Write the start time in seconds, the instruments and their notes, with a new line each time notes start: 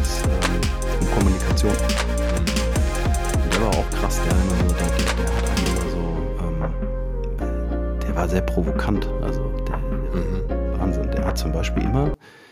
Already playing: sub bass F1, supersaw synth F4 C5 D#5 G5 G#5, soft synth lead C5
0.05 synth arpeggio sound C5, closed hi-hat
0.15 synth arpeggio sound D#5, closed hi-hat
0.19 closed hi-hat
0.24 sub bass F1, synth arpeggio sound G4, soft synth lead C5, supersaw synth C5 D#5, kick, closed hi-hat
0.34 synth arpeggio sound G#4
0.43 synth arpeggio sound D#4, clap, closed hi-hat
0.54 synth arpeggio sound G#4, soft synth lead C5
0.63 synth arpeggio sound C5, kick, snare, closed hi-hat
0.73 synth arpeggio sound D#5
0.82 synth arpeggio sound G4, closed hi-hat
0.92 synth arpeggio sound G#4, soft synth lead A#4
1.01 synth arpeggio sound D#4, open hi-hat
1.12 synth arpeggio sound G#4
1.21 sub bass A#1, supersaw synth A#3 A#4 C5 D5 G#5, synth arpeggio sound C5, soft synth lead D5, kick, closed hi-hat, crash
1.31 synth arpeggio sound D5
1.40 synth arpeggio sound G#4, closed hi-hat
1.50 synth arpeggio sound A#4, soft synth lead D5, kick
1.60 synth arpeggio sound D4, closed hi-hat
1.70 synth arpeggio sound A#4, closed hi-hat
1.74 closed hi-hat
1.79 sub bass A#1, supersaw synth A#3 A#4 C5 D5 G#5, synth arpeggio sound C5, soft synth lead D5, closed hi-hat
1.89 synth arpeggio sound D5, snare
1.98 synth arpeggio sound G#4, clap, closed hi-hat
2.09 synth arpeggio sound A#4, soft synth lead D5
2.18 synth arpeggio sound D4, closed hi-hat
2.28 synth arpeggio sound A#4, clap
2.37 synth arpeggio sound C5, kick, closed hi-hat
2.47 soft synth lead C5, synth arpeggio sound D5, snare
2.56 synth arpeggio sound G#4, snare, open hi-hat
2.67 synth arpeggio sound A#4
2.76 sub bass F1, synth arpeggio sound D#4, supersaw synth F4 C5 D#5 G5 G#5, soft synth lead D#5, kick, closed hi-hat, crash
2.86 synth arpeggio sound G#4
2.95 synth arpeggio sound C5, closed hi-hat
3.05 synth arpeggio sound D#5, soft synth lead F5, kick
3.14 synth arpeggio sound G4, closed hi-hat
3.25 synth arpeggio sound G#4, closed hi-hat
3.29 closed hi-hat
3.34 sub bass F1, synth arpeggio sound D#4, supersaw synth F4 C5 D#5 G5 G#5, soft synth lead D#5, kick, closed hi-hat
3.44 synth arpeggio sound G#4
3.53 synth arpeggio sound C5, clap, closed hi-hat
3.63 synth arpeggio sound D#5, soft synth lead F5
3.72 synth arpeggio sound G4, kick, snare, closed hi-hat
3.83 synth arpeggio sound G#4
3.92 synth arpeggio sound D#4, closed hi-hat
4.02 synth arpeggio sound G#4, soft synth lead C5
4.11 synth arpeggio sound C5, open hi-hat
4.21 synth arpeggio sound D#5
4.30 sub bass A#1, supersaw synth A#3 A#4 C5 C#5, synth arpeggio sound A#4, soft synth lead C#5, kick, closed hi-hat, crash
4.41 synth arpeggio sound C5
4.50 synth arpeggio sound F4, closed hi-hat
4.60 synth arpeggio sound C5, soft synth lead D#5, kick
4.69 synth arpeggio sound C#5, closed hi-hat
4.80 synth arpeggio sound F5, closed hi-hat
4.84 closed hi-hat
4.88 sub bass A#1, supersaw synth A#3 A#4 C5 C#5 G#5, synth arpeggio sound A#4, soft synth lead C#5, closed hi-hat
4.99 synth arpeggio sound C5, snare
5.08 synth arpeggio sound F4, clap, closed hi-hat
5.18 soft synth lead A#4, synth arpeggio sound C5
5.27 synth arpeggio sound C#5, closed hi-hat
5.38 synth arpeggio sound F5, clap
5.47 synth arpeggio sound A#4, closed hi-hat
5.57 sub bass A#1, supersaw synth A#3 A#4 C5 C#5 C6, soft synth lead G4, synth arpeggio sound C5, snare
5.66 sub bass A#1, supersaw synth A#3 A#4 C5 C#5 C6, synth arpeggio sound F4, snare, closed hi-hat
5.71 closed hi-hat
5.76 synth arpeggio sound C5, closed hi-hat
5.81 felt piano G#3, closed hi-hat
5.85 sub bass F1, felt piano C4 D#4 G4, soft synth lead C5, crash
6.13 felt piano G#3 C4 D#4, soft synth lead C5
6.17 felt piano G4
6.43 soft synth lead C5
6.63 clap
6.73 soft synth lead C5
6.82 snare
7.12 soft synth lead A#4
7.39 sub bass A#1, felt piano G#3 C4 D4 F4, soft synth lead D5
7.68 felt piano G#3 C4 D4, soft synth lead D5
7.72 felt piano F4
7.98 soft synth lead D5
8.09 snare
8.18 clap
8.28 soft synth lead D5
8.67 soft synth lead C5, snare
8.76 snare
8.94 sub bass F1, felt piano G#3 C4 D#4 G4, soft synth lead C5
9.23 felt piano G#3 C4 D#4 G4, soft synth lead C5
9.53 soft synth lead C5
9.72 clap
9.83 soft synth lead C5
9.92 snare
10.21 soft synth lead A#4
10.49 sub bass A#1, felt piano G#3 C4 C#4 F4, soft synth lead C#5
10.78 felt piano G#3 C4 C#4 F4, soft synth lead D#5
11.08 soft synth lead C#5
11.18 snare
11.27 clap
11.38 soft synth lead D#5
11.76 soft synth lead G5, snare
11.85 snare
12.04 sub bass F1, felt piano G#3 C4 D#4 G4, soft synth lead C5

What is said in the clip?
es ähm, um Kommunikation. Mhm. Und der war auch krass, der hat immer so, der, der, der hat einen immer so, ähm, der war sehr provokant, also der, der mhm. Wahnsinn. Der hat zum Beispiel immer